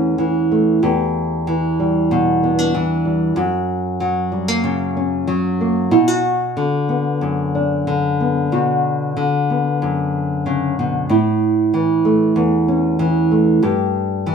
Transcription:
Already playing: E2 E3 A3 C#4 E4
0.18 E3
0.51 A3
0.83 E2 G4
1.47 E3
1.80 G3
2.11 B2
2.43 B3
2.59 D4
2.74 E3
3.05 G3
3.36 F#2 F#4
4.00 F#3
4.32 G3
4.48 A#3
4.64 C#3
4.97 C#4
5.27 F#3
5.61 A#3
5.91 B2 E4
6.08 F#4
6.57 D3
6.89 B3
7.21 F#2
7.55 D4
7.87 D3
8.20 B3
8.52 B2 F#4
9.17 D3
9.50 B3
9.82 F#2
10.46 C#3
10.79 B2
11.09 A2 E4
11.74 E3
12.05 A3
12.36 E2
12.68 C#4
12.99 E3
13.31 A3
13.63 G2 G4
14.26 E3

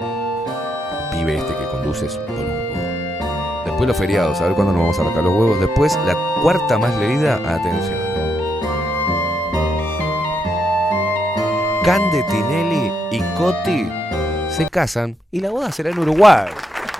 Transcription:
Already playing: A#4
0.00 A#2 A5
0.47 C3 A#3 D4 D5 D#5 G5
0.92 D3 D5
1.37 C3 A#3 D4 C5 D5 D#5
1.83 A2 D5
2.06 D#5
2.28 A#2 A#4 F5
2.75 F2 C5
3.20 D2 A#3 D4 D5 A#5
3.66 D#2 A5
3.89 G5
4.11 F2 C4 F4 C5 D#5 A5
4.57 C2
4.79 C6
5.01 A#2 A#5
5.47 C3 C6
5.70 A5
5.91 D#3 A#3 F4 D5 A#5
6.37 D3
6.59 A5
6.81 A#2 A#3 F4 D5 G5
7.26 A2 F5
7.50 A5
7.71 G2 A#4 G5
8.17 D#2
8.41 A#5
8.62 D2 A#3 G4 C5 D5 C6
9.07 F2 D5
9.53 D#2 C4 G4 D#5 A#5
9.79 D6
9.99 D#3 C6
10.24 A#5
10.45 F2 A5
10.91 G2 C6
11.16 A#5
11.36 A2 F4 A4 D#5 C6
11.82 F2
12.27 G2 D4 A#4 D5 A#5
12.73 G3
13.19 F2 D4 A4 D5 F5
13.44 D#5
13.65 A2 G5
13.90 F5
14.11 D#2 D#4 G4 C5 G5
14.58 D#3 D5

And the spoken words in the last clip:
El pibe este que conduce es un boludo. Después los feriados, a ver cuándo nos vamos a arrancar los huevos. Después, la cuarta más leída, atención. Cande Tinelli y Coti se casan y la boda será en Uruguay.